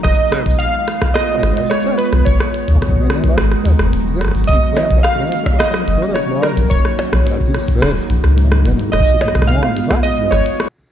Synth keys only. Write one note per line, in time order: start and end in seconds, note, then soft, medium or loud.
0.03 0.61 D#5 loud
0.59 1.11 F5 loud
1.14 1.72 D#5 loud
1.70 1.99 C#5 medium
1.97 2.27 B4 medium
2.25 3.33 C#5 medium
4.47 5.05 D#5 loud
5.03 5.61 F5 loud
5.59 6.17 D#5 loud
6.14 6.41 C#5 medium
6.42 6.71 A#4 medium
6.70 7.78 C#5 medium
8.92 9.44 D#5 loud
9.47 10.00 F5 loud
10.03 10.32 D#5 loud
10.31 10.69 C#5 loud